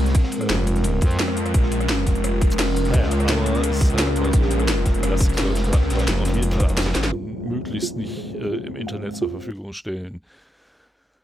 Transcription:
Already playing: detuned saw bass C2, analog synth pad G#3 C4 F4 A#4
0.06 snare, closed hi-hat
0.15 kick, closed hi-hat, ride
0.24 snare
0.32 closed hi-hat, ride
0.41 cross-stick, closed hi-hat
0.50 fm bass F1, snare, closed hi-hat, ride
0.67 closed hi-hat, ride
0.76 snare, closed hi-hat
0.84 closed hi-hat, ride
1.01 fm bass F2, kick, closed hi-hat, ride
1.11 closed hi-hat
1.19 detuned saw bass F2, snare, closed hi-hat, ride
1.28 cross-stick
1.37 closed hi-hat, ride
1.46 cross-stick, closed hi-hat, ride
1.54 detuned saw bass A#1, analog synth pad C#4, kick, closed hi-hat, ride
1.63 snare
1.72 closed hi-hat, ride
1.80 cross-stick, closed hi-hat
1.89 snare, closed hi-hat, ride
2.06 detuned saw bass F1, kick, snare, closed hi-hat, ride
2.15 closed hi-hat
2.24 cross-stick, closed hi-hat, ride
2.41 kick, closed hi-hat, ride
2.50 closed hi-hat
2.59 snare, closed hi-hat, open hi-hat
2.76 closed hi-hat, ride
2.85 snare, closed hi-hat
2.94 detuned saw bass C#2, kick, closed hi-hat, ride
3.03 snare
3.11 closed hi-hat, ride
3.20 cross-stick, closed hi-hat
3.29 snare, closed hi-hat, ride
3.46 closed hi-hat, ride
3.55 snare, closed hi-hat
3.63 closed hi-hat, ride
3.81 kick, closed hi-hat, ride
3.90 closed hi-hat
3.98 snare, closed hi-hat, ride
4.07 cross-stick
4.16 closed hi-hat, ride
4.24 cross-stick, closed hi-hat, ride
4.33 detuned saw bass A#1, kick, closed hi-hat, ride
4.42 snare
4.51 closed hi-hat, ride
4.59 cross-stick, closed hi-hat
4.68 snare, closed hi-hat, ride
4.86 detuned saw bass F1, kick, snare, closed hi-hat, ride
4.94 closed hi-hat
5.03 cross-stick, closed hi-hat, ride
5.20 kick, closed hi-hat, ride
5.29 closed hi-hat
5.38 snare, closed hi-hat, open hi-hat
5.55 snare, closed hi-hat, ride
5.64 snare, closed hi-hat
5.73 detuned saw bass C#2, kick, snare, closed hi-hat, ride
5.81 snare
5.90 detuned saw bass A#1, snare, closed hi-hat, ride
5.95 cross-stick, snare, closed hi-hat, ride
5.99 snare, ride
6.08 fm bass F1, snare, closed hi-hat, ride
6.25 snare, closed hi-hat, ride
6.34 closed hi-hat
6.42 closed hi-hat, ride
6.51 snare, ride
6.60 kick, closed hi-hat
6.69 closed hi-hat, ride
6.77 snare, closed hi-hat, ride
6.86 snare, ride
6.94 detuned saw bass G#1, snare, closed hi-hat, ride
7.03 snare, closed hi-hat, ride
7.12 analog synth pad G#3 C4 F4 C5, synth pluck F4, crash, downlifter
7.47 synth pluck F5
7.82 synth pluck F4
8.17 synth pluck G#4
8.34 synth pluck G#4
8.52 synth pluck F4
8.87 synth pluck F5
9.22 synth pluck F4

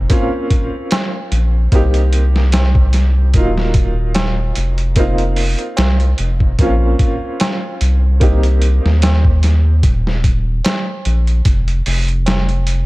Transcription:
Already playing: upright piano A#3 C4 D#4 F4
0.09 upright piano A#3 C4 C#4 F4, kick, closed hi-hat
0.50 kick, closed hi-hat
0.91 snare, closed hi-hat, tabla na
1.32 analog synth bass A#1, closed hi-hat
1.72 analog synth bass C2, upright piano A#3 C4 D#4 G4, kick, closed hi-hat
1.94 closed hi-hat
2.13 closed hi-hat
2.36 snare
2.52 snare, closed hi-hat, tabla na
2.75 kick
2.93 snare, closed hi-hat
3.34 analog synth bass D#1, upright piano F#3 A#3 D#4 F4, kick, closed hi-hat
3.58 snare
3.74 kick, closed hi-hat
4.15 snare, closed hi-hat, tabla na
4.55 analog synth bass F1, closed hi-hat
4.78 closed hi-hat
4.96 upright piano A#3 C4 D#4 F4, kick, closed hi-hat
5.18 closed hi-hat
5.36 open hi-hat
5.59 closed hi-hat
5.77 analog synth bass C2, snare, closed hi-hat, tabla na
6.00 closed hi-hat
6.18 analog synth bass F1, closed hi-hat
6.40 kick
6.59 analog synth bass A#1, upright piano A#3 C4 C#4 F4, kick, closed hi-hat
6.99 kick, closed hi-hat
7.40 snare, closed hi-hat, tabla na
7.81 analog synth bass C2, closed hi-hat
8.20 upright piano A#3 C4 D#4 G4, kick, closed hi-hat
8.43 closed hi-hat
8.62 closed hi-hat
8.85 analog synth bass D#2, snare
9.02 snare, closed hi-hat, tabla na
9.25 kick
9.43 snare, closed hi-hat
9.83 analog synth bass D#1, kick, closed hi-hat
10.07 snare
10.24 kick, closed hi-hat
10.64 snare, closed hi-hat, tabla na
11.05 analog synth bass A#1, closed hi-hat
11.27 closed hi-hat
11.45 analog synth bass F1, kick, closed hi-hat
11.68 closed hi-hat
11.86 analog synth bass F1, open hi-hat
12.08 closed hi-hat
12.26 snare, closed hi-hat, tabla na
12.49 closed hi-hat
12.67 closed hi-hat

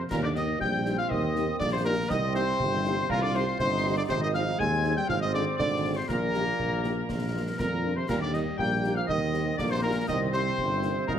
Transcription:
0.10 tuba D#2, euphonium A#2, woodwind section A#4, cornet A#4, piccolo A#5, concert bass drum, snare, crash
0.23 euphonium D3, woodwind section D5, cornet D5, piccolo D6
0.35 euphonium D#3, french horn section A#3 D#4 G4, woodwind section D#5, cornet D#5, piccolo D#6, snare
0.60 tuba A#1, euphonium G3, trombone section C4, woodwind section G5, cornet G5, piccolo G6, concert bass drum
0.85 french horn section A#3 D#4 G4, snare
0.97 euphonium F3, woodwind section F5, cornet F5, piccolo F6
1.10 tuba D#2, euphonium D#3, cornet D#5, woodwind section D#5, piccolo D#6, concert bass drum
1.35 french horn section A#3 D#4 G4, snare
1.59 tuba A#1, euphonium D3, trombone section A#3, cornet D5, woodwind section D5, piccolo D6, concert bass drum, snare
1.73 euphonium C3, cornet C5, woodwind section C5, piccolo C6
1.85 euphonium A#2, french horn section A#3 D#4 G4, cornet A#4, woodwind section A#4, piccolo A#5
2.10 tuba C2, euphonium D#3, trombone section C4, cornet D#5, woodwind section D#5, piccolo D#6, concert bass drum, snare, crash
2.35 euphonium C3, french horn section A#3 D#4 G4, cornet C5, woodwind section C5, piccolo C6, snare
2.60 tuba G1, concert bass drum
2.85 french horn section A#3 D#4 G4, snare
3.09 tuba C2, euphonium A#2, trombone section F4, woodwind section A#4, cornet A#4, piccolo A#5, concert bass drum
3.22 euphonium D3, woodwind section D5, cornet D5, piccolo D6
3.34 euphonium C3, french horn section A#3 D#4 G4, woodwind section C5, cornet C5, piccolo C6, snare
3.59 tuba G1, euphonium C3, trombone section D#4, woodwind section C5, cornet C5, piccolo C6, concert bass drum, snare
3.85 french horn section A#3 D#4 G4
3.96 euphonium D3, woodwind section D5, cornet D5, piccolo D6
4.09 tuba G#1, euphonium C3, woodwind section C5, cornet C5, piccolo C6, concert bass drum, snare, crash
4.20 euphonium D#3, woodwind section D#5, cornet D#5, piccolo D#6
4.34 euphonium F3, french horn section C4 D#4 G#4, woodwind section F5, cornet F5, piccolo F6, snare
4.58 tuba D#2, euphonium G#3, trombone section C4, woodwind section G#5, cornet G#5, piccolo G#6, concert bass drum
4.84 french horn section C4 D#4 G#4, snare
4.96 euphonium G3, woodwind section G5, cornet G5, piccolo G6
5.08 tuba G#1, euphonium F3, trombone section C4, woodwind section F5, cornet F5, piccolo F6, concert bass drum
5.20 euphonium D#3, woodwind section D#5, cornet D#5, piccolo D#6
5.33 euphonium D3, french horn section C4 F4 G#4, woodwind section D5, cornet D5, piccolo D6, snare
5.57 tuba G#1, euphonium D3, woodwind section D5, cornet D5, piccolo D6, concert bass drum, snare
5.84 french horn section C4 F4 G#4
5.96 euphonium C3, woodwind section C5, cornet C5, piccolo C6
6.08 tuba A#1, euphonium A#2, trombone section A#3, woodwind section A#4, cornet A#4, piccolo A#5, concert bass drum, snare, crash
6.34 french horn section A#3 D#4 G4, snare
6.59 tuba A#1, concert bass drum
6.84 french horn section A#3 D#4 G4, snare
7.09 tuba A#1, concert bass drum, snare
7.34 french horn section A#3 D4 F4
7.58 tuba F2, euphonium A#2, woodwind section A#4, cornet A#4, piccolo A#5, concert bass drum, snare
7.84 french horn section A#3 D4 F4
7.96 euphonium C3, woodwind section C5, cornet C5, piccolo C6
8.08 tuba D#2, euphonium A#2, trombone section G3, woodwind section A#4, cornet A#4, piccolo A#5, concert bass drum, snare, crash
8.21 euphonium D3, woodwind section D5, cornet D5, piccolo D6
8.33 euphonium D#3, french horn section A#3 D#4 G4, woodwind section D#5, cornet D#5, piccolo D#6, snare
8.57 tuba A#1, euphonium G3, trombone section A#3, woodwind section G5, cornet G5, piccolo G6, concert bass drum
8.84 french horn section A#3 D#4 G4, snare
8.95 euphonium F3, woodwind section F5, cornet F5, piccolo F6
9.07 tuba D#2, euphonium D#3, trombone section C4, woodwind section D#5, cornet D#5, piccolo D#6, concert bass drum
9.34 french horn section A#3 D#4 G4, snare
9.57 tuba A#1, euphonium D3, trombone section A#3, woodwind section D5, cornet D5, piccolo D6, concert bass drum, snare
9.70 euphonium C3, woodwind section C5, cornet C5, piccolo C6
9.82 euphonium A#2, french horn section A#3 D#4 G4, woodwind section A#4, cornet A#4, piccolo A#5
10.08 tuba C2, euphonium D#3, trombone section C4, woodwind section D#5, cornet D#5, piccolo D#6, concert bass drum, snare, crash
10.32 euphonium C3, french horn section A#3 D#4 G4, woodwind section C5, cornet C5, piccolo C6, snare
10.58 tuba G1, concert bass drum
10.83 french horn section A#3 D#4 G4, snare
11.07 tuba C2, euphonium A#2, trombone section D#4, cornet A#4, woodwind section A#4, piccolo A#5, concert bass drum

